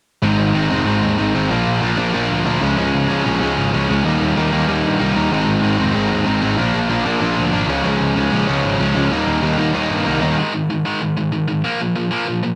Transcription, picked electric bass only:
0.23 G#1
0.39 G#1
0.55 G#1
0.72 F1
0.87 G#1
1.03 D#2
1.19 G#1
1.35 G#1
1.51 A#1
1.67 A#1
1.82 A#1
1.98 A#1
2.15 A#1
2.30 D2
2.46 D2
2.62 C#2
2.78 C#2
2.94 C#2
3.09 C#2
3.26 A#1
3.42 C#2
3.58 G#1
3.74 C#2
3.90 C#2
4.06 D#2
4.21 D#2
4.38 D#2
4.53 D#2
4.69 D#2
4.85 G2
5.00 C2
5.16 D#2
5.32 G#1
5.48 G#1
5.64 G#1
5.80 F1
5.96 G#1
6.12 D#2
6.28 G#1
6.43 G#1
6.58 A#1
6.75 A#1
6.89 A#1
7.06 A#1
7.22 A#1
7.38 D2
7.54 G#1
7.69 C#2
7.85 C#2
8.01 C#2
8.16 C#2
8.33 A#1
8.49 C#2
8.65 G#1
8.80 C#2
8.96 C#2
9.11 D#2
9.27 D#2
9.43 D#2
9.59 D#2
9.75 D#2
9.90 G2
10.07 C2
10.22 D#2

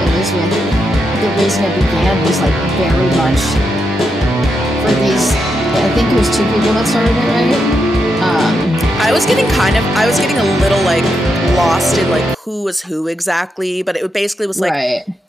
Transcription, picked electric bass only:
0.07 G1
0.72 A1
0.94 D1
1.15 G1
1.81 D1
2.03 F#1
2.47 D1
2.90 C2
3.34 D1
3.56 G1
4.22 B1
4.44 D1
4.87 C2
5.09 B1
5.30 D1
5.52 D1
5.74 D1
5.96 B1
6.18 D1
6.40 D1
6.62 D1
6.84 A1
7.07 A1
7.28 A1
7.49 A1
7.72 D2
7.94 A1
8.17 A1
8.39 A1
8.61 E2
8.83 G1
9.05 G1
9.27 G1
9.49 E1
9.72 G1
9.94 G1
10.15 G1
10.38 F#1
10.60 F1
10.82 F1
11.03 F1
11.25 A1
11.48 F1
11.70 F1
11.92 F1
12.14 C2

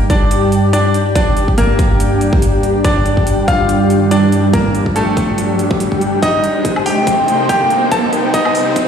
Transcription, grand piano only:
0.10 D4 D5
0.73 D4 D5
1.15 D4 D5
1.58 A#3 A#4
2.85 D4 D5
3.48 F4 F5
4.11 D4 D5
4.53 A#3 A#4
4.96 A3 A4
6.23 D#4 D#5
6.86 G4 G5
7.49 G4 G5
7.92 A4 A5
8.34 D#4 D#5

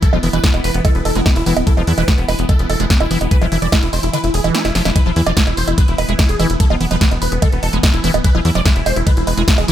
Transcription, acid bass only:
0.03 E3
0.13 F3
0.23 E3
0.33 E3
0.44 G#3
0.85 D3
1.16 G#3
1.46 E3
1.67 E3
1.77 F3
1.87 E3
1.98 E3
2.08 G#3
2.49 D3
2.80 G#3
3.11 E3
3.31 E3
3.42 F3
3.52 E3
3.62 E3
3.72 G#3
4.13 D3
4.44 E3
4.55 E4
4.75 F3
4.85 F3
4.96 E3
5.06 F3
5.16 E3
5.26 F3
5.37 G#3
5.78 D3
6.09 G#3
6.39 E3
6.60 E3
6.70 F3
6.81 E3
6.91 F3
7.01 G#3
7.42 D3
7.73 G#3
8.04 E3
8.24 E3
8.35 F3
8.45 E3
8.55 F3
8.66 G#3
9.07 D3
9.37 G#3
9.68 E3

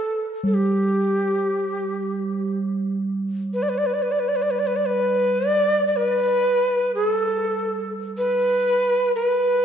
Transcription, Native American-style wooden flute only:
Already playing: A4
0.47 A4
0.54 G4
3.54 B4
3.62 D5
3.69 B4
3.78 D5
3.86 B4
3.93 D5
4.02 B4
4.11 D5
4.19 B4
4.28 D5
4.36 B4
4.42 D5
4.50 B4
4.59 D5
4.67 B4
4.76 D5
4.86 B4
5.46 D5
5.87 D5
5.96 B4
6.95 G#4
7.10 A4
8.18 B4
9.15 B4

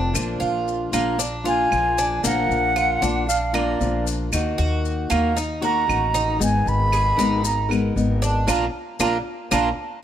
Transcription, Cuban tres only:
Already playing: D4
0.40 F4
0.93 A#3
1.19 D4
1.45 F4
1.98 D4
2.24 A#3
2.76 F4
3.02 D4
3.54 A#3
4.58 F#4
5.10 A#3
5.37 D#4
5.62 F#4
6.14 D#4
6.93 G#4
7.19 D#4
8.22 D4
8.48 A#3 D4 F4
9.00 A#3 D4 F4
9.51 A#3 D4 F4

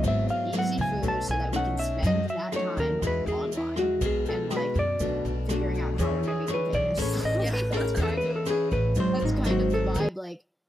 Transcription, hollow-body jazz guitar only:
0.08 E5
0.30 F5
0.59 F#5
0.81 G#5
1.08 A5
1.31 G#5
1.56 F#5
1.79 E5
2.07 D#5
2.30 E5
2.56 C#5
2.80 A#4
3.07 B4
3.28 G#4
3.57 E4
3.79 F#4
4.06 G#4
4.29 A4
4.57 B4
4.79 D5
6.28 G#4
6.54 B4
6.75 D5
7.02 C#5
7.25 D#5
7.54 B4
7.77 A#4
8.03 A4
8.17 B4
8.36 A4
8.50 G#4
8.73 B4
9.00 C5
9.25 D#4
9.51 F#4
9.74 A4
10.00 G#4

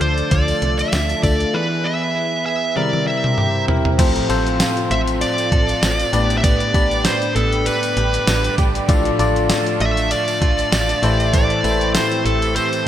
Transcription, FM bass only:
0.01 D2
0.32 D2
0.62 C2
0.93 D2
1.23 D2
3.99 A1
4.30 A1
4.91 A1
5.52 A1
5.83 A1
6.13 A1
6.74 A1
7.36 A1
7.97 A1
8.27 A1
8.58 A1
8.89 A1
9.19 A1
9.80 A1
10.42 A1
10.72 A1
11.03 A1
11.64 A1
12.25 A1

